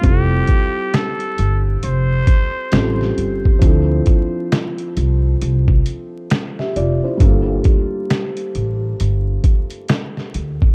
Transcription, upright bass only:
X:1
M:4/4
L:1/16
Q:"Swing 16ths" 1/4=67
K:Gdor
V:1 name="Upright bass" clef=bass
F,,,2 z4 G,,,2 F,,,2 z2 A,,,2 G,,, z | D,,2 z4 C,,2 C,,2 z4 F,,, z | G,,,2 z4 A,,,2 G,,,2 z4 D,, z |]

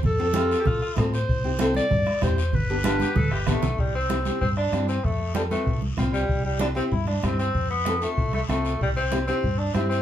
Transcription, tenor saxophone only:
X:1
M:4/4
L:1/16
Q:1/4=191
K:C
V:1 name="Tenor saxophone"
z4 F3 G F2 F3 z3 | z16 | z4 F2 G2 A2 G2 A,4 | G,2 C6 C2 D4 C2 |
A,4 G,2 A,4 z4 G,2- | G,2 G,2 D2 C2 E2 D2 C2 C2- | C2 B,4 A,4 A,2 A,4 | G,2 C4 C4 D2 C2 C2 |]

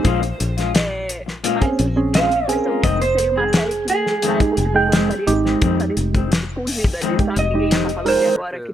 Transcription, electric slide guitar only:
X:1
M:4/4
L:1/16
Q:1/4=86
K:Fm
V:1 name="Electric slide guitar"
c4 z8 f2 B2 | e c2 A3 A8 z2 | z8 z2 e4 c2 |]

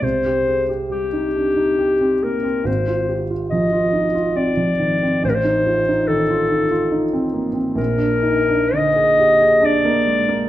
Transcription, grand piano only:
X:1
M:3/4
L:1/16
Q:1/4=69
K:Fdor
V:1 name="Grand piano"
C,, G A G G, E D E G C B, C | A,,, F G F F, F E F C F, E, C | =A,,, E F E E, F E F E C B, C | B,,, D E D D, A G A D B, A, B, |]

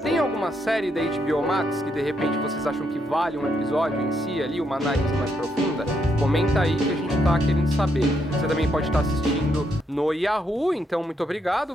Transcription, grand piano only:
X:1
M:4/4
L:1/16
Q:"Swing 16ths" 1/4=98
K:D
V:1 name="Grand piano"
[^A,B,DFGd]4 z2 [B,DFGd]2 z [B,DFGcd]4- [B,DFGcd] [=A,DEFc]2- | [A,DEFc]4 z2 [A,DEFc]2 z [A,DE=F^Fc]4- [A,DE=F^Fc] z2 | [B,DFGcd]4 z2 [B,DFGd]2 z [B,DFGcd]4- [B,DFGcd] [A,DEFc]2- | [A,DEFc]4 z2 [A,DEFc]2 z [A,DEFc]4- [A,DEFc] z2 |]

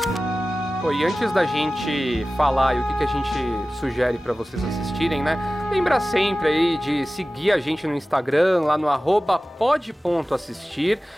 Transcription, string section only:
X:1
M:4/4
L:1/8
Q:"Swing" 1/4=47
K:G#m
V:1 name="String section"
[B,fgd']8 | [B,Gdf]8 |]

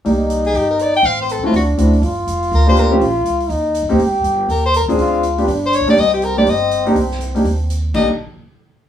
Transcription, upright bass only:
X:1
M:4/4
L:1/8
Q:"Swing" 1/4=243
K:Cm
V:1 name="Upright bass" clef=bass
C,,4 G,,,4 | =A,,,3 z D,,2 D,,2 | G,,,2 F,,,2 D,,4 | B,,,2 _D,,2 E,,2- (3E,, G,, E,, |
A,,,2 G,,,2 E,,2- (3E,, G,, _D,, | D,,4 G,,,2- (3G,,, =B,,, _D,, | C,,4 G,,,4 | C,,4 E,,4 |
C,, z6 z |]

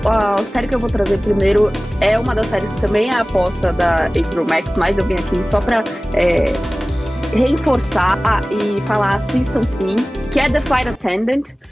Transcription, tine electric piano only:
X:1
M:4/4
L:1/16
Q:1/4=175
K:Clyd
V:1 name="Tine electric piano"
[CDEA]8- [CDEA]2 z4 [G,CDEA]2 | [G,B,DAf]8- [G,B,DAf]2 [G,B,DFA]3 [G,B,DFB]3 | [G,B,DFA]8- [G,B,DFA]2 [G,B,DFA]3 [G,B,DFB]3 | [G,DEBf]8- [G,DEBf]2 [G,DEFB]3 [G,DEFd]3 |
[G,DEBf]8- [G,DEBf]2 [G,DEFB]3 [G,DEFd]3 | [G,CDEB]8- [G,CDEB]2 z4 [G,CDEB]2 | [G,CDEB]8- [G,CDEB]2 z4 [G,CDEB]2 | [G,CDEA]8- [G,CDEA]2 z4 [G,CDEA]2 |]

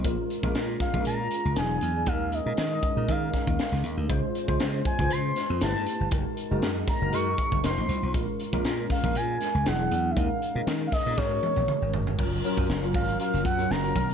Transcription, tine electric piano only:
X:1
M:4/4
L:1/16
Q:"Swing 16ths" 1/4=119
K:Gblyd
V:1 name="Tine electric piano"
[A,DFB]2 z [A,DFB]3 z [A,DFAB]4- [A,DFAB] [^F,=D=E^G]3 z | [A,DEB]2 z [A,DEB]3 z [A,DEB] [A,DEB]4- [A,DEB] z3 | [A,DFc]2 z [A,DFc]3 z [A,DF_c=c]4- [A,DF_c=c] [=A,=E=GB=B]3 z | [A,EGB]2 z [A,EGB]3 z [A,EGB] [A,EGB]4 [=A,EFBc]3 z |
[A,DFB]2 z [A,DFB]3 z [A,DFB]4- [A,DFB] [^F,=D=E^G]3 z | [A,DEB]2 z [A,DEB]3 z [A,DEB] [A,DGB]4- [A,DGB] z3 | [G,DFB] z [G,DFB]2 z [G,DFB]2 z [G,DFB]2 z [G,DFB] z [G,DFB] [E,_CDB]2 |]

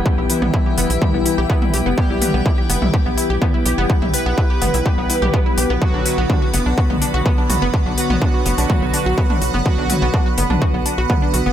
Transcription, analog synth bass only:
X:1
M:4/4
L:1/16
Q:1/4=125
K:Bm
V:1 name="Analog synth bass" clef=bass
z B,,, z B,,, z2 F,,, B,,, z B,,, z B,,, z2 B,,, F,,, | z B,,, z B,,, z2 F,,, B,,, z B,,, z B,,, z2 B,,, F,,, | z B,,, z B,,, z2 F,,, B,,, z B,,, z B,,, z2 B,,, B,,, | z B,,, z B,,, z2 F,,, B,,, z B,,, z B,,, z2 B,,, F,,, |
z B,,, z B,,, z2 F,,, B,,, z B,,, z B,,, z2 B,,, F,,, | z B,,, z B,,, z2 F,,, B,,, z B,,, z B,,, z2 B,,, F,,, |]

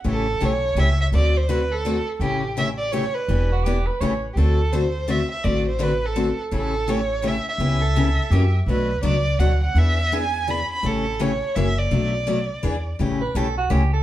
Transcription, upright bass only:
X:1
M:3/4
L:1/8
Q:"Swing" 1/4=167
K:Amix
V:1 name="Upright bass" clef=bass
A,,,2 B,,,2 C,,2 | D,,6 | A,,,6 | E,,,4 A,,,2 |
D,,6 | A,,,6 | A,,,6 | C,,4 F,,2 |
B,,,2 C,,2 D,,2 | E,,6 | A,,,4 F,,,2 | B,,,4 E,,2 |
A,,,2 B,,,2 C,,2 |]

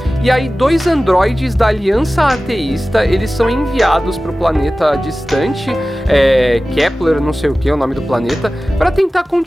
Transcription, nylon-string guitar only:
X:1
M:4/4
L:1/16
Q:"Swing 16ths" 1/4=80
K:Ador
V:1 name="Nylon-string guitar" clef=bass
[C,E,G,B,E]3 [G,B,E]2 [G,B,E]4- [G,B,E] [E,G,B,E]2 [E,G,B,E]2 [E,G,B,E]2 | [G,,D,E,G,B,E]3 [E,G,B,E]2 [E,G,B,E]4- [E,G,B,E] [E,G,B,E]2 [E,G,B,E]2 [E,G,E]2 | [A,,E,G,CE]3 [G,CE]2 [G,CE]4- [G,CE] [E,G,CE]2 [E,G,CE]2 [E,G,DE]2 |]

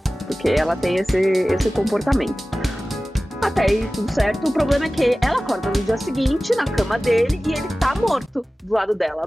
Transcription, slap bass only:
X:1
M:4/4
L:1/16
Q:"Swing 16ths" 1/4=116
K:Bdor
V:1 name="Slap bass" clef=bass
B,,, z2 F,, B,,,2 B,, z A,, z2 F,, z A,,, z2 | z3 A,,, A,,,2 A,, z E,, z E,, A,,, z A,, z A,,, | D,, z2 A,,, D,,2 A,,, z A,,, z2 A,,, z A,,, z2 | z3 F,,, F,,,2 F,,3 F,,, z F,, z B,,, z2 |]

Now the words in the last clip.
Porque ela tem esse, esse comportamento. Até aí tudo certo. O problema é que ela acorda no dia seguinte na cama dele e ele está morto do lado dela.